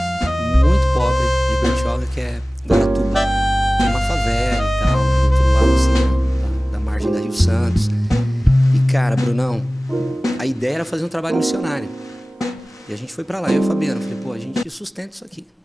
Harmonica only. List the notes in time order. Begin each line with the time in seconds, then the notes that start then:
Already playing: F5
0.27 D#5
0.62 C5
0.99 C5
3.16 D5 E5 G5
3.88 F5
4.60 D#5
4.95 C5
5.32 C5